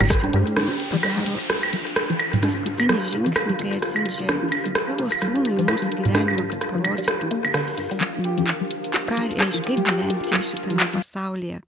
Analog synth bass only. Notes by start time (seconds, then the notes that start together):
0.00 G1
0.33 G2
0.57 G1
0.93 G1
1.26 F1
1.50 C2
1.73 G1
2.33 G1
2.80 G1
3.12 F1
3.59 G1
4.05 F1
4.19 F1
4.29 G1
4.66 G1
4.99 F1
5.22 C2
5.45 G1
6.05 G1
6.51 G1
6.84 F1
7.45 G1
7.78 G2